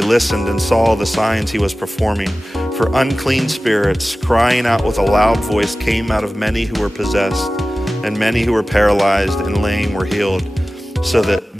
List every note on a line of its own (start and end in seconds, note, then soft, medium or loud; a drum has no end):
0.00 0.29 C#4 medium
0.00 0.32 D#4 medium
0.00 0.30 F#4 medium
0.00 0.32 A#4 loud
0.00 snare loud
0.00 clap medium
0.00 closed hi-hat medium
0.19 0.28 C#2 medium
0.29 0.43 E2 medium
0.29 1.21 C#4 medium
0.29 1.21 F#4 medium
0.29 1.21 G#4 medium
0.29 1.21 B4 medium
0.29 kick medium
0.29 closed hi-hat medium
0.47 0.56 D#2 medium
0.47 closed hi-hat soft
0.58 0.93 E2 loud
0.58 kick loud
0.58 closed hi-hat medium
0.86 kick medium
0.86 snare medium
0.86 closed hi-hat medium
1.03 kick medium
1.03 closed hi-hat soft
1.14 1.21 F#2 soft
1.14 snare loud
1.14 clap medium
1.14 closed hi-hat medium
1.31 1.40 F#2 medium
1.42 kick medium
1.42 closed hi-hat medium
1.59 1.68 E2 medium
1.59 kick medium
1.59 closed hi-hat medium
1.70 closed hi-hat medium
1.98 2.20 E2 medium
1.98 kick medium
1.98 closed hi-hat medium
2.16 closed hi-hat medium
2.26 2.40 E2 medium
2.26 snare loud
2.26 clap medium
2.26 closed hi-hat medium
2.54 2.68 D#2 medium
2.54 3.45 C#4 medium
2.54 3.46 D#4 medium
2.54 3.46 F#4 medium
2.54 3.46 A#4 medium
2.54 closed hi-hat medium
2.72 closed hi-hat soft
2.82 2.96 D#2 loud
2.82 kick loud
2.82 closed hi-hat medium
3.10 kick medium
3.10 snare medium
3.10 closed hi-hat medium
3.28 3.36 F#2 medium
3.28 closed hi-hat soft
3.39 3.52 D#3 medium
3.39 snare loud
3.39 clap medium
3.39 closed hi-hat medium
3.66 3.74 D#3 soft
3.66 closed hi-hat medium
3.84 3.92 D#3 loud
3.84 kick medium
3.84 closed hi-hat medium
3.95 kick medium
3.95 closed hi-hat medium
4.23 4.45 D#2 loud
4.23 kick medium
4.23 closed hi-hat medium
4.40 closed hi-hat medium
4.50 snare loud
4.50 clap loud
4.50 closed hi-hat medium
4.68 4.77 G#2 medium
4.68 4.79 D#4 medium
4.68 4.78 A#4 medium
4.79 4.92 F#1 medium
4.79 4.96 G#4 medium
4.79 4.95 C#5 medium
4.79 kick medium
4.79 closed hi-hat medium
4.96 5.05 G1 medium
4.96 5.06 D#4 medium
4.96 5.07 A#4 medium
4.96 closed hi-hat soft
5.07 5.42 G#1 loud
5.07 5.91 B3 medium
5.07 5.91 D#4 medium
5.07 5.91 F#4 medium
5.07 5.91 A#4 medium
5.07 kick loud
5.07 closed hi-hat medium
5.35 kick medium
5.35 snare medium
5.35 closed hi-hat medium
5.52 kick medium
5.52 closed hi-hat soft
5.63 5.70 B1 soft
5.63 snare loud
5.63 clap medium
5.63 closed hi-hat medium
5.80 5.89 B1 medium
5.91 kick medium
5.91 closed hi-hat medium
6.08 6.17 G#1 medium
6.08 kick medium
6.08 closed hi-hat medium
6.19 closed hi-hat medium
6.47 6.69 G#1 medium
6.47 kick medium
6.47 closed hi-hat medium
6.64 closed hi-hat medium
6.75 6.88 G#1 medium
6.75 snare loud
6.75 clap medium
6.75 closed hi-hat medium
7.03 7.16 A#1 medium
7.03 7.25 B3 medium
7.03 7.26 D#4 medium
7.03 7.26 F#4 medium
7.03 7.26 A#4 medium
7.03 closed hi-hat medium
7.20 closed hi-hat soft
7.31 7.44 B1 medium
7.31 8.15 C#4 medium
7.31 7.39 D4 medium
7.31 8.15 F#4 medium
7.31 8.15 A#4 medium
7.31 kick loud
7.31 closed hi-hat medium
7.37 8.18 D#4 medium
7.59 kick medium
7.59 snare medium
7.59 closed hi-hat medium
7.76 7.85 B1 medium
7.76 closed hi-hat soft
7.87 8.01 B2 medium
7.87 snare loud
7.87 clap medium
7.87 closed hi-hat medium
8.15 8.22 B2 soft
8.15 closed hi-hat medium
8.32 8.41 B2 medium
8.32 kick medium
8.32 closed hi-hat soft
8.43 kick medium
8.43 closed hi-hat medium
8.71 8.93 B1 loud
8.71 kick medium
8.71 closed hi-hat medium
8.89 closed hi-hat medium
8.99 snare loud
8.99 clap loud
8.99 closed hi-hat medium
9.17 9.25 C#2 medium
9.27 9.41 E2 loud
9.27 10.18 B3 medium
9.27 10.19 C#4 medium
9.27 10.19 F#4 medium
9.27 10.19 G#4 medium
9.27 kick medium
9.27 closed hi-hat medium
9.44 9.53 D#2 medium
9.44 closed hi-hat soft
9.55 9.90 E2 loud
9.55 kick loud
9.55 closed hi-hat medium
9.83 kick medium
9.83 snare medium
9.83 closed hi-hat medium
10.00 kick medium
10.00 closed hi-hat soft
10.11 10.19 F#2 soft
10.11 snare loud
10.11 clap medium
10.11 closed hi-hat medium
10.29 10.37 F#2 medium
10.39 kick medium
10.39 closed hi-hat medium
10.57 10.65 E2 loud
10.57 kick medium
10.57 closed hi-hat medium
10.68 closed hi-hat medium
10.96 11.17 E2 medium
10.96 11.13 F#4 medium
10.96 11.12 B4 medium
10.96 kick medium
10.96 closed hi-hat medium
11.13 11.24 A#4 medium
11.13 11.23 D#5 medium
11.13 closed hi-hat medium
11.23 11.37 E2 loud
11.23 11.39 B4 medium
11.23 11.39 E5 medium
11.23 snare loud
11.23 clap medium
11.23 closed hi-hat medium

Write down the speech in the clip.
listened and saw the signs he was performing. For unclean spirits, crying out with a loud voice, came out of many who were possessed, and many who were paralyzed and lame were healed, so that